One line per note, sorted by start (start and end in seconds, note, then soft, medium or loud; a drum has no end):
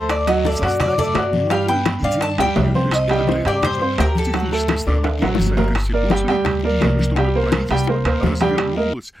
0.00 0.56 D2 medium
0.00 0.21 A3 medium
0.00 0.21 A4 medium
0.00 0.10 C5 medium
0.00 0.21 A5 medium
0.09 0.27 D5 medium
0.09 high bongo medium
0.09 high conga soft
0.09 high timbale medium
0.09 long guiro medium
0.27 0.42 F#3 medium
0.27 0.42 F#4 medium
0.27 0.45 D#5 medium
0.27 0.42 F#5 medium
0.27 high bongo soft
0.27 high conga soft
0.27 high timbale medium
0.45 0.59 A3 medium
0.45 0.60 A4 medium
0.45 0.80 D5 medium
0.45 0.60 A5 medium
0.45 high bongo medium
0.45 high conga medium
0.45 low timbale medium
0.45 short guiro medium
0.61 1.11 F#2 medium
0.61 0.92 F#4 medium
0.61 0.92 F#5 medium
0.61 0.92 F#6 medium
0.61 high bongo soft
0.61 high conga soft
0.61 high timbale medium
0.61 short guiro medium
0.80 0.97 D5 medium
0.80 high bongo medium
0.80 high conga soft
0.80 low conga medium
0.80 high timbale medium
0.80 long guiro medium
0.97 1.12 A3 medium
0.97 1.13 A4 medium
0.97 1.51 D5 medium
0.97 1.13 A5 medium
0.97 high bongo soft
0.97 high conga soft
0.97 low conga medium
1.14 1.98 G2 medium
1.14 1.45 F#4 medium
1.14 1.45 F#5 medium
1.14 1.45 F#6 medium
1.14 high bongo soft
1.14 low bongo medium
1.14 high conga soft
1.14 high timbale medium
1.14 low timbale medium
1.14 short guiro medium
1.33 high conga medium
1.33 short guiro medium
1.50 1.65 G3 medium
1.50 1.66 G4 medium
1.50 1.68 F5 medium
1.50 1.66 G5 medium
1.50 high bongo medium
1.50 high conga soft
1.50 high timbale medium
1.50 long guiro medium
1.68 1.97 B3 medium
1.68 1.98 B4 medium
1.68 2.04 G5 loud
1.68 1.98 B5 medium
1.68 high bongo soft
1.68 high conga soft
1.85 high bongo medium
1.85 high conga medium
1.85 high timbale medium
1.85 low timbale medium
1.85 short guiro medium
2.02 2.36 G2 medium
2.02 2.33 D4 medium
2.02 2.33 D5 medium
2.02 2.20 F5 medium
2.02 2.33 D6 medium
2.02 high bongo soft
2.02 high conga soft
2.02 short guiro medium
2.21 2.38 A5 loud
2.21 high bongo medium
2.21 high conga soft
2.21 high timbale medium
2.21 long guiro medium
2.38 2.55 D2 medium
2.38 2.68 G3 medium
2.38 2.68 G4 medium
2.38 2.68 G5 medium
2.38 2.73 G5 loud
2.38 high bongo soft
2.38 high conga soft
2.38 high timbale medium
2.56 3.40 C2 medium
2.56 high bongo soft
2.56 low bongo medium
2.56 high conga medium
2.56 low timbale medium
2.56 short guiro medium
2.74 3.04 C4 medium
2.74 3.04 C5 medium
2.74 3.04 C6 medium
2.74 high conga medium
2.74 short guiro medium
2.91 3.47 D#5 medium
2.91 high bongo medium
2.91 high conga soft
2.91 high timbale medium
2.91 long guiro medium
3.09 3.25 G3 medium
3.09 3.25 G4 medium
3.09 3.25 G5 medium
3.09 high bongo soft
3.09 high conga soft
3.09 high timbale medium
3.27 3.42 C4 medium
3.27 3.43 C5 medium
3.27 3.43 C6 medium
3.27 high bongo medium
3.27 high conga medium
3.27 low timbale medium
3.27 short guiro medium
3.45 3.95 G2 medium
3.45 3.75 G4 medium
3.45 3.63 D5 medium
3.45 3.75 G5 medium
3.45 3.75 G6 medium
3.45 high bongo soft
3.45 high conga soft
3.45 high timbale medium
3.45 short guiro medium
3.62 3.97 C5 medium
3.62 high bongo medium
3.62 high conga soft
3.62 low conga medium
3.62 high timbale medium
3.62 long guiro medium
3.80 3.96 C4 medium
3.80 3.96 C5 medium
3.80 3.96 C6 medium
3.80 high bongo soft
3.80 high conga soft
3.98 4.81 D2 medium
3.98 4.28 G4 medium
3.98 4.18 A#4 medium
3.98 4.28 G5 medium
3.98 4.28 G6 medium
3.98 high bongo soft
3.98 low bongo medium
3.98 high conga soft
3.98 high timbale medium
3.98 low timbale medium
3.98 short guiro medium
4.15 5.37 A4 medium
4.15 high conga medium
4.15 short guiro medium
4.34 4.49 F#3 medium
4.34 4.49 F#4 medium
4.34 4.49 F#5 medium
4.34 high bongo medium
4.34 high conga soft
4.34 high timbale medium
4.34 long guiro medium
4.51 4.81 A3 medium
4.51 4.81 A4 medium
4.51 4.81 A5 medium
4.51 high bongo soft
4.51 high conga soft
4.68 high bongo medium
4.68 high conga medium
4.68 high timbale medium
4.68 low timbale medium
4.68 short guiro medium
4.86 5.20 D2 medium
4.86 5.16 D4 medium
4.86 5.16 D5 medium
4.86 5.16 D6 medium
4.86 high bongo soft
4.86 high conga soft
4.86 short guiro medium
5.04 high bongo medium
5.04 high conga soft
5.04 high timbale medium
5.04 long guiro medium
5.22 5.39 A1 medium
5.22 5.51 F#3 medium
5.22 5.51 F#4 medium
5.22 5.52 F#5 medium
5.22 high bongo medium
5.22 high conga soft
5.22 high timbale medium
5.35 high bongo loud
5.39 6.22 G1 medium
5.39 high conga medium
5.39 short guiro medium
5.46 low bongo medium
5.57 5.72 A#3 medium
5.57 5.73 A#4 medium
5.57 5.73 A#5 medium
5.57 low bongo medium
5.57 high conga medium
5.57 low timbale medium
5.57 short guiro medium
5.75 high bongo medium
5.75 high timbale medium
5.75 long guiro medium
5.93 6.08 A#3 medium
5.93 6.08 A#4 medium
5.93 6.08 D5 medium
5.93 high conga soft
6.10 6.25 G3 medium
6.10 6.26 G4 medium
6.10 6.26 G5 medium
6.10 high bongo medium
6.10 high conga medium
6.10 high timbale medium
6.10 short guiro medium
6.28 6.78 D2 medium
6.28 6.57 G3 medium
6.28 6.57 G4 medium
6.28 6.58 G5 medium
6.28 high bongo soft
6.28 high conga soft
6.28 high timbale medium
6.28 short guiro medium
6.45 high bongo medium
6.45 high conga soft
6.45 low conga medium
6.45 high timbale medium
6.45 long guiro medium
6.63 6.79 A#3 medium
6.63 6.79 A#4 medium
6.63 6.79 D5 medium
6.63 high bongo soft
6.63 high conga soft
6.81 7.64 C2 medium
6.81 7.11 A#3 medium
6.81 7.11 A#4 medium
6.81 7.11 D5 medium
6.81 high bongo soft
6.81 low bongo medium
6.81 high conga medium
6.81 high timbale medium
6.81 low timbale medium
6.81 short guiro medium
6.99 high bongo soft
6.99 high conga medium
6.99 short guiro medium
7.16 7.32 G3 medium
7.16 7.32 G4 medium
7.16 7.32 G5 medium
7.16 high bongo medium
7.16 high conga soft
7.16 high timbale medium
7.16 long guiro medium
7.35 7.64 A#3 medium
7.35 7.64 A#4 medium
7.35 7.64 C5 medium
7.35 high conga soft
7.52 high bongo medium
7.52 high conga loud
7.52 high timbale medium
7.52 short guiro medium
7.69 8.02 C2 medium
7.69 7.85 G3 medium
7.69 7.85 G4 medium
7.69 7.85 G5 medium
7.69 high bongo soft
7.69 high conga soft
7.69 high timbale medium
7.69 short guiro medium
7.87 8.03 A#3 medium
7.87 8.03 A#4 medium
7.87 8.03 C5 medium
7.87 high bongo medium
7.87 high conga soft
7.87 long guiro medium
8.04 8.21 D2 medium
8.04 8.35 A#3 medium
8.04 8.35 A#4 medium
8.04 8.35 C5 medium
8.04 high bongo soft
8.04 high conga soft
8.04 high timbale loud
8.22 8.94 D#2 medium
8.22 high bongo soft
8.22 low bongo medium
8.22 high conga medium
8.22 low timbale medium
8.22 short guiro medium
8.41 8.70 G3 medium
8.41 8.70 G4 medium
8.41 8.70 G5 medium
8.41 high bongo soft
8.41 high conga medium
8.41 high timbale medium
8.41 short guiro medium
8.58 high bongo medium
8.58 high conga soft
8.58 high timbale medium
8.58 long guiro medium
8.77 8.91 A#3 medium
8.77 8.91 A#4 medium
8.77 8.91 D#5 medium
8.77 high conga soft